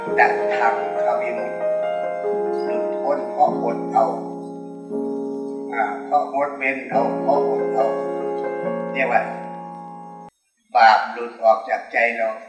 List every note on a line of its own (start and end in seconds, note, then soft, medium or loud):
0.00 2.32 G3 soft
0.00 2.33 C4 soft
0.00 2.35 F4 soft
0.00 3.51 A#4 medium
0.00 0.39 D#5 medium
0.00 0.75 F5 medium
0.06 3.49 F2 soft
0.06 3.46 F3 soft
0.06 3.47 G#3 soft
0.06 2.65 D#4 soft
0.10 0.26 G#4 medium
0.25 0.34 C5 medium
0.39 0.64 D#5 medium
0.51 0.71 G5 medium
0.75 0.90 F5 medium
0.95 1.21 D#5 medium
1.17 1.46 G4 medium
1.38 1.57 C5 medium
1.60 1.76 D#5 medium
1.83 2.07 F5 medium
2.03 2.32 C5 medium
2.23 2.43 G#4 medium
2.32 3.48 G3 soft
2.32 3.48 C4 soft
2.32 2.44 F4 soft
2.46 2.61 F4 medium
2.67 3.47 D#4 medium
3.45 6.89 A#2 soft
3.45 6.90 F3 soft
3.45 4.88 G#3 soft
3.50 4.91 C#4 medium
4.90 6.90 G#3 soft
4.90 6.91 A#3 soft
4.90 6.91 C#4 soft
6.91 10.29 A#2 medium
6.91 8.61 F3 soft
6.91 10.29 G#3 medium
6.91 10.29 C#4 medium
6.91 7.20 C#5 medium
7.16 7.45 F4 medium
7.35 7.55 G#4 medium
7.59 7.74 C5 medium
7.80 8.06 C#5 medium
8.02 8.31 F4 medium
8.20 8.41 G#4 medium
8.44 8.60 C5 medium
8.62 10.29 F3 soft
8.62 10.29 A#3 soft
8.62 10.29 C#5 medium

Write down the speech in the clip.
จะทำเขาวิมุตหลุดพ้นเพราะอดเอาเพราะอดเว้นเอาเพราะอดเอาเรียกว่าบาปหลุดออกจากใจเรา